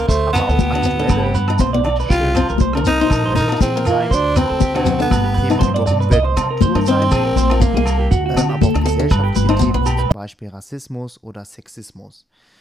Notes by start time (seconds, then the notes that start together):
0.08 D2 A3 C5, kick, muted conga, shekere
0.33 B3 C4 B4, cross-stick, closed hi-hat, muted conga, low agogo, shekere
0.49 D2 A4, shekere
0.59 G4, kick, high conga, shekere
0.73 D4 F#4, cross-stick, low agogo
0.83 C4, closed hi-hat, muted conga, shekere
0.99 D4 A4
1.08 G1 B4, kick, cross-stick, muted conga, high conga, low agogo, shekere
1.23 G4
1.35 G2 B4, closed hi-hat, shekere
1.48 D#4, cross-stick, low agogo
1.59 B1 C4 C5, kick, high conga, shekere
1.73 B3 D5
1.84 D5, closed hi-hat, low agogo
2.00 B4, shekere
2.09 C2 F4 G4, kick, muted conga, shekere
2.35 C4 C5, cross-stick, closed hi-hat, muted conga, low agogo, shekere
2.49 C2 A#4, shekere
2.58 C5, kick, high conga, shekere
2.73 D4 A#4, cross-stick, low agogo
2.85 C4 D#4, closed hi-hat, shekere
3.01 D#4 C5
3.10 A#1 A#4, kick, cross-stick, muted conga, low agogo, shekere
3.25 C5
3.35 A#2 D#4 A#4, closed hi-hat, high conga, shekere
3.48 cross-stick, low agogo
3.52 F4
3.60 A#2 C4 G#4, kick, high conga, shekere
3.76 A#3 A#4
3.85 A#3 F4, cross-stick, closed hi-hat, low agogo, shekere
4.01 A#4
4.10 D2 D4 C5, kick, muted conga, shekere
4.35 C4 B4, cross-stick, closed hi-hat, muted conga, low agogo, shekere
4.49 D2 A4
4.60 G4, kick, high conga, shekere
4.75 D4 F#4, cross-stick, low agogo
4.85 C4, closed hi-hat, muted conga, low conga, shekere
4.99 B3 D4 A4, shekere
5.10 G1 B4, kick, cross-stick, muted conga, high conga, low agogo, shekere
5.24 G4
5.34 G2 B4, closed hi-hat
5.50 D#4, cross-stick, low agogo, shekere
5.59 G2 C4 C5, kick, high conga, low conga, shekere
5.74 B3 D5
5.86 D5, closed hi-hat, low agogo, shekere
6.00 B4, shekere
6.10 C2 D#5, kick, muted conga, shekere
6.24 C5
6.37 C3 C4, cross-stick, closed hi-hat, low agogo, shekere
6.51 A#4
6.61 C5, kick, muted conga, high conga, shekere
6.75 G2 D4 A#4, cross-stick, low agogo
6.86 C4 C5, closed hi-hat, shekere
7.02 D#4
7.11 A#1 G#4, kick, cross-stick, low agogo, shekere
7.25 A#4
7.36 A#1 C5, closed hi-hat, muted conga, high conga, shekere
7.50 F4 A#4, cross-stick, low agogo
7.60 A#3 C4, kick, high conga, shekere
7.74 C2 A#3 G#4
7.86 A#4, cross-stick, closed hi-hat, low agogo, shekere
8.00 G4
8.10 D2 F#4, kick, muted conga, shekere
8.26 F#4
8.35 D3 C4, cross-stick, closed hi-hat, low agogo, shekere
8.49 G4
8.61 A4, kick, muted conga, high conga, shekere
8.74 D2 D4, cross-stick, low agogo
8.85 C4 A4, closed hi-hat, shekere
8.99 D4
9.10 G1 B4, kick, cross-stick, muted conga, low agogo, shekere
9.24 G4
9.36 G1 B4, closed hi-hat, muted conga, high conga, shekere
9.49 D#4 C5, cross-stick, low agogo
9.59 B3, kick, high conga, shekere
9.74 B1 B3 B4
9.86 G4, closed hi-hat, low agogo, shekere
9.99 B4